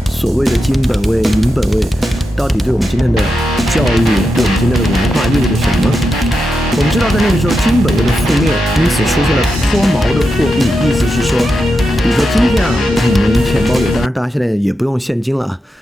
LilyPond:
<<
  \new Staff \with { instrumentName = "Lead electric guitar" } { \time 4/4 \key ees \major \tempo 4 = 154 r1 | r1 | r1 | r1 |
r1 | r1 | r4 ees''8 bes'8 ges'8 bes'8 ees''8 bes'8 | ges'8 bes'8 ees''8 bes'8 ges'8 bes'8 ees''8 bes'8 |
ges'8 bes'8 bes'2~ bes'8 r8 | }
  \new Staff \with { instrumentName = "Distorted electric guitar" } { \clef bass \time 4/4 \key ees \major r1 | r1 | <ees, bes, ees>4 <ees, bes,>16 <bes, f>16 <ees, bes,>16 <aes, ees>16 <ees, bes,>16 <g, d>16 <ees, bes,>8 <ees, bes,>16 <aes, ees>16 <ees, bes,>8 | <ees, bes,>16 <ees, bes,>16 <ees, bes,>16 <ees, bes,>16 <bes, f>16 <ees, bes,>16 <ees, bes,>16 <ees, bes,>8 <ees, bes,>16 <ees, bes,>16 <ees, bes,>16 <ees, bes,>16 <ees, bes,>16 <g, d>16 <ees, bes,>16 |
<ees, bes, ees>4 <ees, bes,>16 <bes, f>16 <ees, bes,>16 <aes, ees>16 <ees, bes,>16 <g, d>16 <ees, bes,>8 <ees, bes,>16 <aes, ees>16 <ees, bes,>8 | <ees, bes,>16 <ees, bes,>16 <ees, bes,>16 <ees, bes,>16 <bes, f>16 <ees, bes,>16 <aes, ees aes>8. <ees, bes,>16 <fes, ces>16 <bes, f>16 <fes, ces fes>8 <aes, ees>16 <bes, f>16 | <ees, bes,>16 <ees, bes,>16 <des aes>16 <ees, bes,>16 <g, d>16 <ees, bes,>16 <ees, bes,>16 <ees, bes,>16 <ees, bes,>16 <ees, bes,>16 <ees, bes,>16 <ees, bes,>16 <ees, bes,>16 <ees, bes,>16 <ees, bes,>16 <ees, bes,>16 | <ees, bes,>16 <ees, bes,>16 <ees, bes,>16 <aes, ees>16 <ees, bes,>16 <ees, bes,>16 <ees, bes,>8 <ees, bes,>16 <ees, bes,>16 <bes, f bes>8 <ces ges ces'>8 <bes, f>16 <ees, bes,>16 |
<ees, bes,>16 <ees, bes,>16 <des aes>16 <ees, bes,>16 <g, d>16 <ees, bes,>16 <ees, bes,>16 <ees, bes,>16 <ees, bes,>16 <ees, bes,>16 <ees, bes,>16 <ees, bes,>16 <ees, bes,>16 <ees, bes,>16 <ees, bes,>16 r16 | }
  \new Staff \with { instrumentName = "Distorted electric guitar" } { \clef bass \time 4/4 \key ees \major r1 | r1 | <ees, bes, ees>4 <ees, bes,>16 <bes, f>16 <ees, bes,>16 <aes, ees>16 <ees, bes,>16 <g, d>16 <ees, bes,>8 <ees, bes,>16 <aes, ees>16 <ees, bes,>8 | <ees, bes,>16 <ees, bes,>16 <ees, bes,>16 <ees, bes,>16 <bes, f>16 <ees, bes,>16 <ees, bes,>16 <ees, bes,>8 <ees, bes,>16 <ees, bes,>16 <ees, bes,>16 <ees, bes,>16 <ees, bes,>16 <g, d>16 <ees, bes,>16 |
<ees, bes, ees>4 <ees, bes,>16 <bes, f>16 <ees, bes,>16 <aes, ees>16 <ees, bes,>16 <g, d>16 <ees, bes,>8 <ees, bes,>16 <aes, ees>16 <ees, bes,>8 | <ees, bes,>16 <ees, bes,>16 <ees, bes,>16 <ees, bes,>16 <bes, f>16 <ees, bes,>16 <aes, ees aes>8. <ees, bes,>16 <fes, ces>16 <bes, f>16 <fes, ces fes>8 <aes, ees>16 <bes, f>16 | r1 | r1 |
r1 | }
  \new Staff \with { instrumentName = "Fingered electric bass" } { \clef bass \time 4/4 \key ees \major ees,,4 ees,,16 bes,,16 ees,,16 aes,,16 ees,,16 g,,16 ees,,8 ees,,16 aes,,16 ees,,8 | ees,,16 ees,,16 ees,,16 ees,,16 bes,,16 ees,,16 aes,,8. ees,,16 fes,,16 bes,,16 fes,,8 aes,,16 bes,,16 | ees,,4 ees,,16 bes,,16 ees,,16 aes,,16 ees,,16 g,,16 ees,,8 ees,,16 aes,,16 ees,,8 | ees,,16 ees,,16 ees,,16 ees,,16 bes,,16 ees,,16 ees,,16 ees,,8 ees,,16 ees,,16 ees,,16 ees,,16 ees,,16 g,,16 ees,,16 |
ees,,4 ees,,16 bes,,16 ees,,16 aes,,16 ees,,16 g,,16 ees,,8 ees,,16 aes,,16 ees,,8 | ees,,16 ees,,16 ees,,16 ees,,16 bes,,16 ees,,16 aes,,8. ees,,16 fes,,16 bes,,16 fes,,8 aes,,16 bes,,16 | ees,,16 ees,,16 des,16 ees,,16 g,,16 ees,,16 ees,,16 ees,,16 ees,,16 ees,,16 ees,,16 ees,,16 ees,,16 ees,,16 ees,,16 ees,,16 | ees,,16 ees,,16 ees,,16 aes,,16 ees,,16 ees,,16 ees,,8 ees,,16 ees,,16 bes,,8 ces,8 bes,,16 ees,,16 |
ees,,16 ees,,16 des,16 ees,,16 g,,16 ees,,16 ees,,16 ees,,16 ees,,16 ees,,16 ees,,16 ees,,16 ees,,16 ees,,16 ees,,16 r16 | }
  \new DrumStaff \with { instrumentName = "Drums" } \drummode { \time 4/4 <hho bd>8 hho8 <hho sn>16 bd16 <hho bd>16 bd16 <hho bd>16 bd16 <hho bd>8 <hho sn>16 bd16 <hho bd>8 | <hho bd>16 bd16 <hho bd>16 bd16 <hho sn>16 <bd sn>16 <hho bd>8 hho16 bd16 <hho bd>8 sn8 tomfh8 | <hho bd>8 hho8 <hho sn>16 <bd sn>16 <hho bd>16 bd16 <hho bd>16 bd16 <hho bd>8 <hho sn>16 bd16 <hho bd>8 | <hho bd>16 bd16 <hho bd>16 bd16 <hho sn>16 bd16 <hho bd>16 bd16 hho16 bd16 <hho bd>16 bd16 <hho sn>16 bd16 <hho bd>16 bd16 |
<hho bd>8 hho8 <hho sn>16 bd16 <hho bd>16 bd16 <hho bd>16 bd16 <hho bd>8 <hho sn>16 bd16 <hho bd>8 | <hho bd>16 bd16 <hho bd>16 bd16 <hho sn>16 <bd sn>16 <hho bd>8 hho16 bd16 <hho bd>8 sn8 tomfh8 | <cymc bd>8 bd16 sn16 <hho sn>8 bd8 <hho bd>4 <hho sn>4 | <hho bd>8. <bd sn>16 <hho sn>16 bd8. <hho bd>8 bd16 sn16 <hho sn>8 bd8 |
<cymc bd>4 <hho sn>8 bd8 <hho bd>8. sn16 <hho sn>4 | }
>>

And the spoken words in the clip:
所谓的金本位、银本位。到底对我们今天的教育，对我们今天的文化意味着什么？我们知道，在那个时候，金本位的覆灭，因此出现了脱毛的货币。意思是说，比如说今天啊，你们钱包里，当然大家现在也不用现金了，